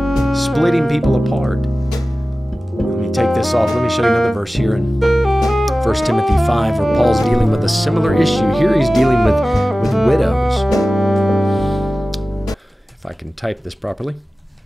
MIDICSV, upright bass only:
0, 0, Header, 1, 3, 480
1, 0, Start_track
1, 0, Tempo, 879765
1, 1523, Time_signature, 4, 2, 24, 8
1, 6842, End_track
2, 0, Start_track
2, 0, Title_t, "Upright bass"
2, 0, Program_c, 0, 32
2, 0, Note_on_c, 0, 31, 71
2, 62, Note_off_c, 0, 31, 0
2, 86, Note_on_c, 0, 35, 70
2, 543, Note_off_c, 0, 35, 0
2, 567, Note_on_c, 0, 36, 71
2, 1354, Note_off_c, 0, 36, 0
2, 1377, Note_on_c, 0, 42, 69
2, 1514, Note_off_c, 0, 42, 0
2, 1526, Note_on_c, 0, 41, 78
2, 2461, Note_off_c, 0, 41, 0
2, 2482, Note_on_c, 0, 36, 74
2, 3269, Note_off_c, 0, 36, 0
2, 3440, Note_on_c, 0, 38, 80
2, 3898, Note_off_c, 0, 38, 0
2, 3919, Note_on_c, 0, 33, 68
2, 4378, Note_off_c, 0, 33, 0
2, 4403, Note_on_c, 0, 31, 75
2, 5022, Note_off_c, 0, 31, 0
2, 5042, Note_on_c, 0, 38, 55
2, 5192, Note_off_c, 0, 38, 0
2, 5201, Note_on_c, 0, 43, 70
2, 5351, Note_off_c, 0, 43, 0
2, 5368, Note_on_c, 0, 36, 74
2, 5823, Note_off_c, 0, 36, 0
2, 5840, Note_on_c, 0, 43, 70
2, 6299, Note_off_c, 0, 43, 0
2, 6319, Note_on_c, 0, 31, 74
2, 6842, Note_off_c, 0, 31, 0
2, 6842, End_track
3, 0, Start_track
3, 0, Title_t, "Muted upright bass strokes"
3, 3291, Note_on_c, 9, 29, 37
3, 3346, Note_off_c, 9, 29, 0
3, 6842, End_track
0, 0, End_of_file